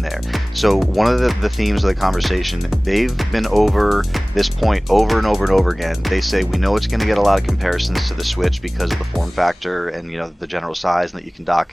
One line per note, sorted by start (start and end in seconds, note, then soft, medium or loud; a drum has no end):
0.00 1.75 A#1 medium
0.11 open hi-hat loud
0.23 closed hi-hat medium
0.34 kick loud
0.34 clap loud
0.34 closed hi-hat soft
0.47 closed hi-hat soft
0.58 open hi-hat loud
0.71 closed hi-hat soft
0.82 kick loud
0.82 closed hi-hat medium
0.94 closed hi-hat soft
1.06 open hi-hat loud
1.18 closed hi-hat soft
1.30 kick loud
1.30 clap loud
1.30 closed hi-hat soft
1.42 closed hi-hat soft
1.53 open hi-hat medium
1.66 closed hi-hat soft
1.77 5.56 F1 medium
1.77 kick loud
1.77 closed hi-hat medium
1.90 closed hi-hat soft
2.01 open hi-hat loud
2.13 closed hi-hat medium
2.25 kick loud
2.25 clap loud
2.25 closed hi-hat medium
2.37 closed hi-hat soft
2.49 open hi-hat loud
2.61 closed hi-hat soft
2.72 kick loud
2.72 closed hi-hat soft
2.85 closed hi-hat soft
2.96 open hi-hat loud
3.09 closed hi-hat medium
3.20 kick loud
3.20 clap loud
3.20 closed hi-hat soft
3.32 closed hi-hat soft
3.44 open hi-hat medium
3.56 closed hi-hat soft
3.68 kick loud
3.68 closed hi-hat medium
3.80 closed hi-hat soft
3.91 open hi-hat loud
4.04 closed hi-hat medium
4.15 kick loud
4.15 clap loud
4.15 closed hi-hat medium
4.28 closed hi-hat soft
4.39 open hi-hat medium
4.51 closed hi-hat soft
4.63 kick loud
4.63 closed hi-hat medium
4.75 closed hi-hat soft
4.87 open hi-hat loud
4.99 closed hi-hat medium
5.11 kick loud
5.11 clap loud
5.11 closed hi-hat medium
5.23 closed hi-hat soft
5.34 open hi-hat medium
5.47 closed hi-hat medium
5.58 9.15 A#1 medium
5.58 kick loud
5.58 closed hi-hat medium
5.71 closed hi-hat soft
5.82 open hi-hat loud
5.94 closed hi-hat medium
6.06 kick loud
6.06 clap loud
6.06 closed hi-hat medium
6.18 closed hi-hat soft
6.30 open hi-hat medium
6.42 closed hi-hat medium
6.53 kick loud
6.53 closed hi-hat medium
6.66 closed hi-hat soft
6.77 open hi-hat loud
6.90 closed hi-hat medium
7.01 kick loud
7.01 clap loud
7.01 closed hi-hat medium
7.13 closed hi-hat soft
7.25 open hi-hat medium
7.37 closed hi-hat medium
7.49 kick loud
7.49 closed hi-hat medium
7.61 closed hi-hat soft
7.72 open hi-hat loud
7.85 closed hi-hat medium
7.96 kick loud
7.96 clap loud
7.96 closed hi-hat medium
8.09 closed hi-hat soft
8.20 open hi-hat medium
8.32 closed hi-hat medium
8.44 kick loud
8.44 closed hi-hat medium
8.56 closed hi-hat soft
8.68 open hi-hat loud
8.80 closed hi-hat medium
8.91 kick loud
8.91 clap loud
8.91 closed hi-hat medium
9.04 closed hi-hat soft
9.15 9.37 A#1 loud
9.15 kick loud
9.15 crash medium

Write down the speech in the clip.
there. So one of the, the themes of the conversation they've been over this point over and over and over again they say we know it's going to get a lot of comparisons to the switch because of the form factor and you know the general size and that you can dock